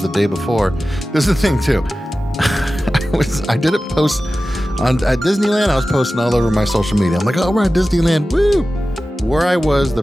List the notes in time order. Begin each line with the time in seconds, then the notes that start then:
Already playing: D#3 A#3 C#4 D#4 F4 G#4 F5 C#6
0.14 C#4, cross-stick, closed hi-hat
0.36 F2 F4, closed hi-hat
0.58 F2 C#4, kick, closed hi-hat
0.80 G#4, kick, closed hi-hat
1.01 D#3, closed hi-hat
1.24 C#4, kick, closed hi-hat
1.46 C#2 G#4 A#5, closed hi-hat
1.68 F4, kick
1.90 G#2 C#4 G#5, cross-stick, closed hi-hat
2.12 G#2 F4 F5, kick, closed hi-hat
2.33 D#3 C#4 G#4, closed hi-hat
2.37 F5
2.45 closed hi-hat
2.56 G#1 G#4, closed hi-hat
2.68 closed hi-hat
2.75 G1 G3 F4, kick, closed hi-hat
2.79 C4 F4 A4
2.84 C5
3.01 C4, closed hi-hat
3.23 A4, closed hi-hat
3.45 F4, closed hi-hat
3.67 C4 C6, cross-stick, closed hi-hat
3.89 A1 F4, closed hi-hat
4.11 A1 C4 D6, kick, closed hi-hat
4.33 A4, kick, closed hi-hat
4.55 A1 G3, kick, closed hi-hat
4.77 C4, closed hi-hat
4.99 F1 A4, kick, closed hi-hat
5.21 F4 F6
5.43 C4, cross-stick, closed hi-hat
5.52 G6
5.61 F6
5.65 F4, kick, closed hi-hat
5.70 E6
5.79 F6
5.87 C4 F6, closed hi-hat
6.10 A4, closed hi-hat
6.28 G3 F4, kick, closed hi-hat
6.32 G1 A4 D6
6.37 C5
6.54 C4, closed hi-hat
6.69 B5
6.75 A4 C6, closed hi-hat
6.97 F4, closed hi-hat
7.20 C4, cross-stick, closed hi-hat
7.42 A1 F4, closed hi-hat
7.64 A1 C4, kick, closed hi-hat
7.86 A4, kick, closed hi-hat
8.08 G3, closed hi-hat
8.30 C4, kick, closed hi-hat
8.52 F1 A4, closed hi-hat
8.75 F4
8.96 C2 C4, cross-stick, closed hi-hat
9.19 C2 F4, kick, closed hi-hat
9.41 C4, closed hi-hat
9.63 G#1 A4, closed hi-hat
9.81 G3 F4, kick
9.85 G1 G3 A4, closed hi-hat
9.90 D5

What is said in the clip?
the day before, this is the thing too. I was I didn't post on at Disneyland. I was posting all over my social media. I'm like, oh, we're at Disneyland, woo! Where I was the